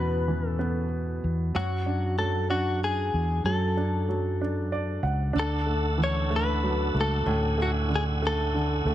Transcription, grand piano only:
0.00 1.51 B2 medium
0.00 0.28 E3 soft
0.00 0.59 B3 soft
0.28 1.51 E3 soft
0.59 1.51 B3 soft
1.55 2.17 F#3 medium
1.86 2.48 D4 soft
2.18 3.41 F#3 soft
2.50 3.73 D4 soft
3.45 4.07 F#3 soft
3.77 4.40 D4 soft
4.09 5.32 F#3 soft
4.41 5.32 D4 soft
4.72 5.02 D5 medium
5.03 5.33 F#5 soft
5.33 7.21 D4 medium
5.66 6.29 A3 soft
5.98 7.21 E3 soft
6.30 6.93 A3 soft
6.63 7.86 F#3 soft
6.95 7.56 A3 soft
7.26 8.95 A2 medium
7.58 8.21 A3 soft
7.89 8.53 D3 soft
8.22 8.85 A3 soft
8.54 8.95 D3 soft
8.86 8.95 A3 soft

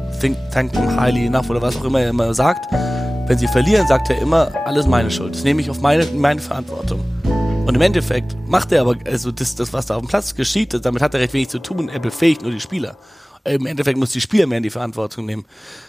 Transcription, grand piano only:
0.00 0.71 E3 soft
0.00 0.73 A3 soft
0.00 0.75 D4 soft
0.00 0.76 F#4 soft
0.00 0.74 A4 soft
0.00 0.74 D5 medium
0.00 0.78 E5 medium
0.74 2.71 G#3 soft
0.74 2.71 A#3 soft
0.74 2.72 C#4 soft
0.74 2.71 E4 soft
0.74 2.69 A#4 medium
0.74 2.35 F#5 medium
2.40 2.73 G#5 medium
2.71 4.85 F#3 soft
2.71 4.85 B3 soft
2.71 4.85 E4 soft
2.71 4.86 A4 soft
2.71 4.54 D5 medium
2.71 3.37 F#5 medium
3.45 3.78 G#5 medium
3.79 4.52 A5 medium
4.54 6.82 D5 medium
4.54 6.82 G#5 medium
4.86 7.25 F#3 soft
4.86 7.25 B3 soft
4.86 7.26 E4 soft
4.86 7.26 G#4 soft
6.03 7.00 B4 soft
6.68 7.56 C#5 soft
7.24 11.44 A2 soft
7.24 11.45 E3 soft
7.24 11.45 G#3 soft
7.24 11.46 C#4 soft
7.24 11.46 B4 medium
7.31 11.46 A5 medium

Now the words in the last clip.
think, thank them highly enough oder was auch immer er immer sagt. Wenn sie verlieren, sagt er immer, alles meine Schuld. Das nehme ich auf meine, meine Verantwortung. Und im Endeffekt macht er aber, also das, das, was da auf dem Platz geschieht, damit hat er recht wenig zu tun. Er befähigt nur die Spieler. Im Endeffekt muss die Spieler mehr in die Verantwortung nehmen.